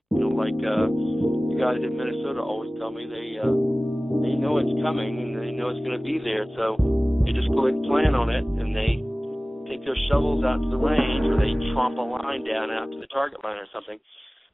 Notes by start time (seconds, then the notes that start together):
0.11 D#3 A#3 C4 F4
0.15 G4
0.77 D#3 A#3 C4 F4
0.81 A#4
1.20 D#3 A#3 C4 F4 A#4
3.42 C3 A#3 D4 D#4 G4
4.10 C3 A#3 D4 D#4
4.14 G4
4.50 C3 A#3 D4 D#4
4.55 F4
6.79 C2 A#3 D4 E4 G4, kick, closed hi-hat
7.06 closed hi-hat
7.21 kick, closed hi-hat
7.46 A#3 D4 E4, closed hi-hat
7.50 G4
7.65 closed hi-hat
7.85 A#3 D4 E4, closed hi-hat
7.89 G4
8.05 A#1, kick, closed hi-hat
8.30 closed hi-hat
8.46 G1, closed hi-hat
8.72 closed hi-hat
8.87 kick, closed hi-hat
9.12 closed hi-hat
9.31 closed hi-hat
9.55 closed hi-hat
9.72 closed hi-hat
9.96 E1, closed hi-hat
10.12 F1 A#3 D4 D#4, kick, closed hi-hat
10.16 G4
10.40 closed hi-hat
10.56 closed hi-hat
10.78 A#3 D4 D#4, closed hi-hat
10.82 A#4
10.98 snare, closed hi-hat
11.18 A#3 D4 D#4 G4
11.23 closed hi-hat
11.38 kick, closed hi-hat
11.62 D1, closed hi-hat